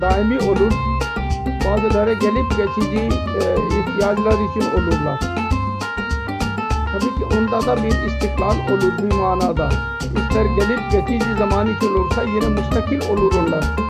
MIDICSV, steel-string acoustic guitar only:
0, 0, Header, 1, 2, 480
1, 0, Start_track
1, 0, Tempo, 600601
1, 566, Time_signature, 4, 2, 24, 8
1, 11099, End_track
2, 0, Start_track
2, 0, Title_t, "Steel-string acoustic guitar"
2, 0, Program_c, 0, 25
2, 84, Note_on_c, 0, 58, 75
2, 227, Note_off_c, 0, 58, 0
2, 315, Note_on_c, 0, 55, 73
2, 460, Note_off_c, 0, 55, 0
2, 568, Note_on_c, 0, 60, 82
2, 709, Note_off_c, 0, 60, 0
2, 928, Note_on_c, 0, 58, 68
2, 1071, Note_off_c, 0, 58, 0
2, 1165, Note_on_c, 0, 60, 67
2, 1309, Note_off_c, 0, 60, 0
2, 1415, Note_on_c, 0, 58, 68
2, 1556, Note_off_c, 0, 58, 0
2, 1767, Note_on_c, 0, 60, 69
2, 1909, Note_off_c, 0, 60, 0
2, 2010, Note_on_c, 0, 58, 83
2, 2151, Note_off_c, 0, 58, 0
2, 2248, Note_on_c, 0, 62, 70
2, 2390, Note_off_c, 0, 62, 0
2, 2487, Note_on_c, 0, 60, 86
2, 2629, Note_off_c, 0, 60, 0
2, 2848, Note_on_c, 0, 57, 66
2, 2992, Note_off_c, 0, 57, 0
2, 3089, Note_on_c, 0, 60, 63
2, 3232, Note_off_c, 0, 60, 0
2, 3335, Note_on_c, 0, 57, 69
2, 3476, Note_off_c, 0, 57, 0
2, 3678, Note_on_c, 0, 60, 73
2, 3822, Note_off_c, 0, 60, 0
2, 3927, Note_on_c, 0, 57, 71
2, 4069, Note_off_c, 0, 57, 0
2, 4173, Note_on_c, 0, 60, 75
2, 4313, Note_off_c, 0, 60, 0
2, 4406, Note_on_c, 0, 60, 83
2, 4548, Note_off_c, 0, 60, 0
2, 4779, Note_on_c, 0, 58, 65
2, 4919, Note_off_c, 0, 58, 0
2, 5023, Note_on_c, 0, 62, 62
2, 5162, Note_off_c, 0, 62, 0
2, 5255, Note_on_c, 0, 58, 65
2, 5396, Note_off_c, 0, 58, 0
2, 5613, Note_on_c, 0, 60, 75
2, 5753, Note_off_c, 0, 60, 0
2, 5859, Note_on_c, 0, 58, 79
2, 5998, Note_off_c, 0, 58, 0
2, 6090, Note_on_c, 0, 62, 73
2, 6231, Note_off_c, 0, 62, 0
2, 6321, Note_on_c, 0, 60, 84
2, 6465, Note_off_c, 0, 60, 0
2, 6700, Note_on_c, 0, 58, 64
2, 6840, Note_off_c, 0, 58, 0
2, 6940, Note_on_c, 0, 60, 63
2, 7080, Note_off_c, 0, 60, 0
2, 7179, Note_on_c, 0, 58, 75
2, 7319, Note_off_c, 0, 58, 0
2, 7528, Note_on_c, 0, 60, 71
2, 7670, Note_off_c, 0, 60, 0
2, 7772, Note_on_c, 0, 58, 75
2, 7912, Note_off_c, 0, 58, 0
2, 8013, Note_on_c, 0, 60, 74
2, 8153, Note_off_c, 0, 60, 0
2, 8245, Note_on_c, 0, 60, 83
2, 8387, Note_off_c, 0, 60, 0
2, 8611, Note_on_c, 0, 58, 69
2, 8753, Note_off_c, 0, 58, 0
2, 8856, Note_on_c, 0, 60, 66
2, 8997, Note_off_c, 0, 60, 0
2, 9091, Note_on_c, 0, 58, 74
2, 9233, Note_off_c, 0, 58, 0
2, 9442, Note_on_c, 0, 60, 71
2, 9585, Note_off_c, 0, 60, 0
2, 9675, Note_on_c, 0, 58, 81
2, 9821, Note_off_c, 0, 58, 0
2, 9918, Note_on_c, 0, 62, 70
2, 10063, Note_off_c, 0, 62, 0
2, 10163, Note_on_c, 0, 60, 89
2, 10306, Note_off_c, 0, 60, 0
2, 10528, Note_on_c, 0, 57, 61
2, 10671, Note_off_c, 0, 57, 0
2, 10769, Note_on_c, 0, 60, 68
2, 10912, Note_off_c, 0, 60, 0
2, 11011, Note_on_c, 0, 57, 70
2, 11099, Note_off_c, 0, 57, 0
2, 11099, End_track
0, 0, End_of_file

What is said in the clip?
daimi olur. Bazıları gelip geçici e, ihtiyaçlar için olurlar. Tabii ki onda da bir istiklal olur bir manada. İster gelip geçici zaman için olursa yine mustakil olur onlar.